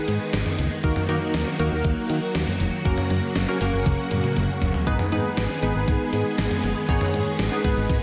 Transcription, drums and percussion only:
0, 0, Header, 1, 2, 480
1, 0, Start_track
1, 0, Key_signature, 5, "minor"
1, 0, Tempo, 504202
1, 797, Time_signature, 4, 2, 24, 8
1, 7640, End_track
2, 0, Start_track
2, 0, Title_t, "Drums"
2, 75, Note_on_c, 9, 42, 75
2, 170, Note_off_c, 9, 42, 0
2, 317, Note_on_c, 9, 38, 107
2, 318, Note_on_c, 9, 42, 63
2, 412, Note_off_c, 9, 38, 0
2, 413, Note_off_c, 9, 42, 0
2, 437, Note_on_c, 9, 45, 91
2, 532, Note_off_c, 9, 45, 0
2, 558, Note_on_c, 9, 42, 74
2, 653, Note_off_c, 9, 42, 0
2, 797, Note_on_c, 9, 36, 110
2, 797, Note_on_c, 9, 42, 61
2, 892, Note_off_c, 9, 36, 0
2, 892, Note_off_c, 9, 42, 0
2, 915, Note_on_c, 9, 45, 106
2, 1010, Note_off_c, 9, 45, 0
2, 1036, Note_on_c, 9, 42, 76
2, 1131, Note_off_c, 9, 42, 0
2, 1276, Note_on_c, 9, 38, 101
2, 1276, Note_on_c, 9, 42, 67
2, 1371, Note_off_c, 9, 38, 0
2, 1371, Note_off_c, 9, 42, 0
2, 1516, Note_on_c, 9, 42, 67
2, 1612, Note_off_c, 9, 42, 0
2, 1756, Note_on_c, 9, 42, 75
2, 1758, Note_on_c, 9, 36, 105
2, 1851, Note_off_c, 9, 42, 0
2, 1853, Note_off_c, 9, 36, 0
2, 1994, Note_on_c, 9, 42, 73
2, 2090, Note_off_c, 9, 42, 0
2, 2236, Note_on_c, 9, 38, 108
2, 2237, Note_on_c, 9, 42, 64
2, 2331, Note_off_c, 9, 38, 0
2, 2332, Note_off_c, 9, 42, 0
2, 2357, Note_on_c, 9, 45, 89
2, 2452, Note_off_c, 9, 45, 0
2, 2477, Note_on_c, 9, 42, 75
2, 2572, Note_off_c, 9, 42, 0
2, 2716, Note_on_c, 9, 36, 112
2, 2716, Note_on_c, 9, 42, 63
2, 2811, Note_off_c, 9, 36, 0
2, 2811, Note_off_c, 9, 42, 0
2, 2833, Note_on_c, 9, 45, 102
2, 2928, Note_off_c, 9, 45, 0
2, 2954, Note_on_c, 9, 42, 76
2, 3049, Note_off_c, 9, 42, 0
2, 3193, Note_on_c, 9, 42, 68
2, 3194, Note_on_c, 9, 38, 101
2, 3289, Note_off_c, 9, 38, 0
2, 3289, Note_off_c, 9, 42, 0
2, 3434, Note_on_c, 9, 42, 65
2, 3530, Note_off_c, 9, 42, 0
2, 3674, Note_on_c, 9, 42, 75
2, 3675, Note_on_c, 9, 48, 56
2, 3676, Note_on_c, 9, 36, 101
2, 3769, Note_off_c, 9, 42, 0
2, 3770, Note_off_c, 9, 48, 0
2, 3771, Note_off_c, 9, 36, 0
2, 3913, Note_on_c, 9, 42, 75
2, 3914, Note_on_c, 9, 47, 70
2, 4008, Note_off_c, 9, 42, 0
2, 4010, Note_off_c, 9, 47, 0
2, 4035, Note_on_c, 9, 47, 64
2, 4130, Note_off_c, 9, 47, 0
2, 4155, Note_on_c, 9, 45, 83
2, 4156, Note_on_c, 9, 42, 64
2, 4250, Note_off_c, 9, 45, 0
2, 4251, Note_off_c, 9, 42, 0
2, 4395, Note_on_c, 9, 42, 75
2, 4395, Note_on_c, 9, 43, 94
2, 4490, Note_off_c, 9, 42, 0
2, 4490, Note_off_c, 9, 43, 0
2, 4515, Note_on_c, 9, 43, 91
2, 4610, Note_off_c, 9, 43, 0
2, 4635, Note_on_c, 9, 36, 107
2, 4635, Note_on_c, 9, 42, 60
2, 4730, Note_off_c, 9, 36, 0
2, 4730, Note_off_c, 9, 42, 0
2, 4753, Note_on_c, 9, 45, 104
2, 4848, Note_off_c, 9, 45, 0
2, 4875, Note_on_c, 9, 42, 76
2, 4971, Note_off_c, 9, 42, 0
2, 5115, Note_on_c, 9, 38, 101
2, 5115, Note_on_c, 9, 42, 68
2, 5210, Note_off_c, 9, 38, 0
2, 5210, Note_off_c, 9, 42, 0
2, 5355, Note_on_c, 9, 42, 66
2, 5451, Note_off_c, 9, 42, 0
2, 5595, Note_on_c, 9, 42, 74
2, 5596, Note_on_c, 9, 36, 99
2, 5691, Note_off_c, 9, 42, 0
2, 5692, Note_off_c, 9, 36, 0
2, 5834, Note_on_c, 9, 42, 74
2, 5929, Note_off_c, 9, 42, 0
2, 6076, Note_on_c, 9, 38, 111
2, 6077, Note_on_c, 9, 42, 64
2, 6171, Note_off_c, 9, 38, 0
2, 6172, Note_off_c, 9, 42, 0
2, 6197, Note_on_c, 9, 45, 89
2, 6292, Note_off_c, 9, 45, 0
2, 6316, Note_on_c, 9, 42, 78
2, 6412, Note_off_c, 9, 42, 0
2, 6556, Note_on_c, 9, 36, 111
2, 6557, Note_on_c, 9, 42, 63
2, 6651, Note_off_c, 9, 36, 0
2, 6652, Note_off_c, 9, 42, 0
2, 6675, Note_on_c, 9, 45, 103
2, 6770, Note_off_c, 9, 45, 0
2, 6796, Note_on_c, 9, 42, 73
2, 6892, Note_off_c, 9, 42, 0
2, 7036, Note_on_c, 9, 38, 103
2, 7036, Note_on_c, 9, 42, 66
2, 7131, Note_off_c, 9, 38, 0
2, 7131, Note_off_c, 9, 42, 0
2, 7276, Note_on_c, 9, 42, 67
2, 7277, Note_on_c, 9, 36, 97
2, 7372, Note_off_c, 9, 42, 0
2, 7373, Note_off_c, 9, 36, 0
2, 7516, Note_on_c, 9, 42, 76
2, 7517, Note_on_c, 9, 36, 102
2, 7611, Note_off_c, 9, 42, 0
2, 7612, Note_off_c, 9, 36, 0
2, 7640, End_track
0, 0, End_of_file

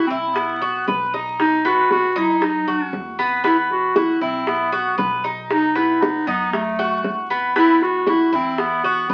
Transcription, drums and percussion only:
0, 0, Header, 1, 2, 480
1, 0, Start_track
1, 0, Tempo, 513259
1, 1297, Time_signature, 4, 2, 24, 8
1, 8538, End_track
2, 0, Start_track
2, 0, Title_t, "Drums"
2, 334, Note_on_c, 9, 60, 65
2, 427, Note_off_c, 9, 60, 0
2, 579, Note_on_c, 9, 60, 34
2, 672, Note_off_c, 9, 60, 0
2, 824, Note_on_c, 9, 60, 35
2, 824, Note_on_c, 9, 61, 78
2, 918, Note_off_c, 9, 60, 0
2, 918, Note_off_c, 9, 61, 0
2, 1064, Note_on_c, 9, 60, 33
2, 1158, Note_off_c, 9, 60, 0
2, 1306, Note_on_c, 9, 60, 66
2, 1399, Note_off_c, 9, 60, 0
2, 1545, Note_on_c, 9, 60, 34
2, 1638, Note_off_c, 9, 60, 0
2, 1783, Note_on_c, 9, 60, 57
2, 1877, Note_off_c, 9, 60, 0
2, 2262, Note_on_c, 9, 60, 64
2, 2355, Note_off_c, 9, 60, 0
2, 2501, Note_on_c, 9, 60, 33
2, 2595, Note_off_c, 9, 60, 0
2, 2740, Note_on_c, 9, 60, 33
2, 2740, Note_on_c, 9, 61, 74
2, 2834, Note_off_c, 9, 60, 0
2, 2834, Note_off_c, 9, 61, 0
2, 2983, Note_on_c, 9, 60, 34
2, 3076, Note_off_c, 9, 60, 0
2, 3222, Note_on_c, 9, 60, 57
2, 3315, Note_off_c, 9, 60, 0
2, 3468, Note_on_c, 9, 60, 31
2, 3562, Note_off_c, 9, 60, 0
2, 3701, Note_on_c, 9, 60, 67
2, 3795, Note_off_c, 9, 60, 0
2, 4181, Note_on_c, 9, 60, 65
2, 4275, Note_off_c, 9, 60, 0
2, 4421, Note_on_c, 9, 60, 38
2, 4514, Note_off_c, 9, 60, 0
2, 4664, Note_on_c, 9, 60, 33
2, 4664, Note_on_c, 9, 61, 79
2, 4757, Note_off_c, 9, 60, 0
2, 4757, Note_off_c, 9, 61, 0
2, 4905, Note_on_c, 9, 60, 32
2, 4999, Note_off_c, 9, 60, 0
2, 5149, Note_on_c, 9, 60, 65
2, 5242, Note_off_c, 9, 60, 0
2, 5393, Note_on_c, 9, 60, 35
2, 5486, Note_off_c, 9, 60, 0
2, 5634, Note_on_c, 9, 60, 66
2, 5728, Note_off_c, 9, 60, 0
2, 6111, Note_on_c, 9, 60, 68
2, 6204, Note_off_c, 9, 60, 0
2, 6352, Note_on_c, 9, 60, 35
2, 6446, Note_off_c, 9, 60, 0
2, 6587, Note_on_c, 9, 60, 33
2, 6587, Note_on_c, 9, 61, 75
2, 6681, Note_off_c, 9, 60, 0
2, 6681, Note_off_c, 9, 61, 0
2, 6830, Note_on_c, 9, 60, 33
2, 6924, Note_off_c, 9, 60, 0
2, 7070, Note_on_c, 9, 60, 60
2, 7164, Note_off_c, 9, 60, 0
2, 7310, Note_on_c, 9, 60, 36
2, 7404, Note_off_c, 9, 60, 0
2, 7544, Note_on_c, 9, 60, 66
2, 7638, Note_off_c, 9, 60, 0
2, 8027, Note_on_c, 9, 60, 69
2, 8121, Note_off_c, 9, 60, 0
2, 8262, Note_on_c, 9, 60, 37
2, 8356, Note_off_c, 9, 60, 0
2, 8507, Note_on_c, 9, 60, 31
2, 8507, Note_on_c, 9, 61, 76
2, 8538, Note_off_c, 9, 60, 0
2, 8538, Note_off_c, 9, 61, 0
2, 8538, End_track
0, 0, End_of_file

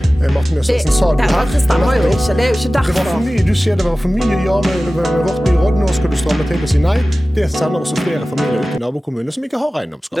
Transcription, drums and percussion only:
0, 0, Header, 1, 2, 480
1, 0, Start_track
1, 0, Key_signature, 2, "minor"
1, 0, Tempo, 833333
1, 1222, Time_signature, 4, 2, 24, 8
1, 5056, End_track
2, 0, Start_track
2, 0, Title_t, "Drums"
2, 22, Note_on_c, 9, 36, 97
2, 22, Note_on_c, 9, 42, 68
2, 79, Note_off_c, 9, 36, 0
2, 80, Note_off_c, 9, 42, 0
2, 166, Note_on_c, 9, 38, 54
2, 224, Note_off_c, 9, 38, 0
2, 261, Note_on_c, 9, 42, 85
2, 319, Note_off_c, 9, 42, 0
2, 500, Note_on_c, 9, 42, 63
2, 557, Note_off_c, 9, 42, 0
2, 741, Note_on_c, 9, 42, 91
2, 750, Note_on_c, 9, 38, 120
2, 798, Note_off_c, 9, 42, 0
2, 807, Note_off_c, 9, 38, 0
2, 983, Note_on_c, 9, 42, 71
2, 992, Note_on_c, 9, 38, 57
2, 1041, Note_off_c, 9, 42, 0
2, 1050, Note_off_c, 9, 38, 0
2, 1130, Note_on_c, 9, 38, 52
2, 1187, Note_off_c, 9, 38, 0
2, 1223, Note_on_c, 9, 42, 90
2, 1224, Note_on_c, 9, 36, 109
2, 1280, Note_off_c, 9, 42, 0
2, 1281, Note_off_c, 9, 36, 0
2, 1463, Note_on_c, 9, 42, 74
2, 1521, Note_off_c, 9, 42, 0
2, 1598, Note_on_c, 9, 36, 94
2, 1656, Note_off_c, 9, 36, 0
2, 1704, Note_on_c, 9, 42, 90
2, 1713, Note_on_c, 9, 38, 118
2, 1762, Note_off_c, 9, 42, 0
2, 1771, Note_off_c, 9, 38, 0
2, 1944, Note_on_c, 9, 36, 92
2, 1946, Note_on_c, 9, 42, 68
2, 2002, Note_off_c, 9, 36, 0
2, 2004, Note_off_c, 9, 42, 0
2, 2080, Note_on_c, 9, 42, 42
2, 2138, Note_off_c, 9, 42, 0
2, 2185, Note_on_c, 9, 42, 86
2, 2243, Note_off_c, 9, 42, 0
2, 2427, Note_on_c, 9, 42, 66
2, 2485, Note_off_c, 9, 42, 0
2, 2667, Note_on_c, 9, 46, 76
2, 2677, Note_on_c, 9, 38, 119
2, 2725, Note_off_c, 9, 46, 0
2, 2734, Note_off_c, 9, 38, 0
2, 2908, Note_on_c, 9, 42, 72
2, 2966, Note_off_c, 9, 42, 0
2, 3041, Note_on_c, 9, 42, 49
2, 3098, Note_off_c, 9, 42, 0
2, 3144, Note_on_c, 9, 36, 104
2, 3145, Note_on_c, 9, 42, 89
2, 3201, Note_off_c, 9, 36, 0
2, 3202, Note_off_c, 9, 42, 0
2, 3384, Note_on_c, 9, 42, 72
2, 3393, Note_on_c, 9, 38, 46
2, 3442, Note_off_c, 9, 42, 0
2, 3451, Note_off_c, 9, 38, 0
2, 3526, Note_on_c, 9, 38, 45
2, 3583, Note_off_c, 9, 38, 0
2, 3624, Note_on_c, 9, 42, 93
2, 3634, Note_on_c, 9, 38, 125
2, 3682, Note_off_c, 9, 42, 0
2, 3691, Note_off_c, 9, 38, 0
2, 3767, Note_on_c, 9, 38, 52
2, 3824, Note_off_c, 9, 38, 0
2, 3862, Note_on_c, 9, 42, 67
2, 3863, Note_on_c, 9, 36, 94
2, 3920, Note_off_c, 9, 36, 0
2, 3920, Note_off_c, 9, 42, 0
2, 4007, Note_on_c, 9, 38, 54
2, 4065, Note_off_c, 9, 38, 0
2, 4103, Note_on_c, 9, 42, 85
2, 4160, Note_off_c, 9, 42, 0
2, 4345, Note_on_c, 9, 42, 66
2, 4403, Note_off_c, 9, 42, 0
2, 4584, Note_on_c, 9, 42, 92
2, 4593, Note_on_c, 9, 38, 112
2, 4641, Note_off_c, 9, 42, 0
2, 4650, Note_off_c, 9, 38, 0
2, 4825, Note_on_c, 9, 42, 74
2, 4835, Note_on_c, 9, 38, 57
2, 4883, Note_off_c, 9, 42, 0
2, 4892, Note_off_c, 9, 38, 0
2, 4969, Note_on_c, 9, 38, 53
2, 5027, Note_off_c, 9, 38, 0
2, 5056, End_track
0, 0, End_of_file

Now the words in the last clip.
Eh, Martin Mjøsesen sa det det her. Det stemmer jo ikke. Det er jo ikke derfor. Det var for mye, du sier det var for mye ja med, med, med, vårt byråd, nå skal du stramme til og si nei. Det sender også flere familier ut i nabokommunene som ikke har eiendomsskatt.